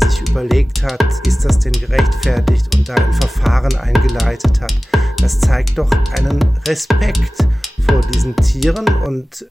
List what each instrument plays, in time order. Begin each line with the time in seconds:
Already playing: sub bass F#1
0.02 kick, cross-stick
0.16 closed hi-hat
0.26 sub bass A1, closed hi-hat
0.51 sub bass F#1, kick
0.76 sub bass F#1, closed hi-hat
0.89 closed hi-hat
1.00 kick, cross-stick
1.25 sub bass B1, closed hi-hat
1.39 sub bass F#1
1.49 kick
1.74 closed hi-hat
1.88 sub bass F#1
1.99 kick, cross-stick
2.12 closed hi-hat
2.23 sub bass A1, closed hi-hat
2.37 kick
2.48 kick
2.72 sub bass C#2, closed hi-hat
2.86 closed hi-hat
2.97 kick, cross-stick
3.11 sub bass A1
3.22 closed hi-hat
3.35 sub bass F#1
3.46 kick
3.71 closed hi-hat
3.85 sub bass F#1
3.95 kick, cross-stick
4.09 closed hi-hat
4.20 sub bass A1, closed hi-hat
4.44 sub bass F#1, kick
4.69 sub bass F#1, closed hi-hat
4.83 closed hi-hat
4.94 kick, cross-stick
5.18 sub bass B1, closed hi-hat
5.32 sub bass F#1
5.43 kick
5.67 closed hi-hat
5.81 sub bass F#1
5.92 kick, cross-stick
6.06 closed hi-hat
6.17 sub bass A1, closed hi-hat
6.30 kick
6.41 kick
6.66 closed hi-hat
6.80 closed hi-hat
6.90 kick, cross-stick
7.04 sub bass E1
7.15 sub bass A1, closed hi-hat
7.40 kick
7.64 closed hi-hat
7.78 sub bass F#1
7.89 kick, cross-stick
8.03 closed hi-hat
8.13 sub bass A1, closed hi-hat
8.38 sub bass F#1, kick
8.62 sub bass F#1, closed hi-hat
8.76 closed hi-hat
8.87 kick, cross-stick